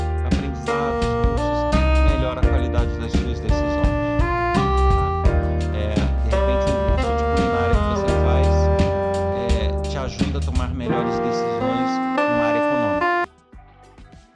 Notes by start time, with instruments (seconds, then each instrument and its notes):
Already playing: upright bass D#2, upright piano A#3 F4 G4
0.31 upright bass D2, snare, closed hi-hat
0.66 tenor saxophone A#3, closed hi-hat
0.89 muted upright bass stroke
1.02 upright bass A#1, closed hi-hat
1.24 kick
1.37 tenor saxophone D4, closed hi-hat
1.72 upright bass C2, tenor saxophone D#4, snare, closed hi-hat
1.95 closed hi-hat
2.08 upright bass E2, kick, closed hi-hat
2.42 upright bass D#2, upright piano A#3 D4 F4 A#4, kick, closed hi-hat
2.78 kick, closed hi-hat
3.13 upright bass D2, snare, closed hi-hat
3.49 tenor saxophone D4, kick, closed hi-hat
3.71 muted upright bass stroke
3.84 upright bass A#1, kick, closed hi-hat
4.19 tenor saxophone F4, kick, closed hi-hat
4.54 upright bass C2, tenor saxophone G4, snare, closed hi-hat
4.77 closed hi-hat
4.90 upright bass E2, kick, closed hi-hat
5.24 upright bass D#2, upright piano G3 A#3 D#4 F4, kick, closed hi-hat
5.61 closed hi-hat
5.96 upright bass C2, snare, closed hi-hat
6.31 tenor saxophone G3, closed hi-hat
6.54 muted upright bass stroke
6.67 upright bass D2, closed hi-hat
6.89 kick
6.97 tenor saxophone C4
7.02 tenor saxophone A#3, closed hi-hat
7.37 upright bass F2, snare, closed hi-hat
7.73 upright bass E2, tenor saxophone G#3, kick, closed hi-hat
7.97 tenor saxophone G3
8.07 upright bass D#2, upright piano A#3 D#4 F4 G4, closed hi-hat
8.43 closed hi-hat
8.79 upright bass F2, snare, closed hi-hat
9.14 closed hi-hat
9.36 muted upright bass stroke
9.49 upright bass D2, closed hi-hat
9.84 closed hi-hat
10.06 muted upright bass stroke
10.19 upright bass D#2, snare, closed hi-hat
10.42 closed hi-hat
10.55 upright bass E2, closed hi-hat
10.86 upright piano F3, tenor saxophone A3
10.90 upright piano D#3 A#3 G4, tenor saxophone A#3
11.60 tenor saxophone C4
12.18 tenor saxophone D4
13.01 tenor saxophone F4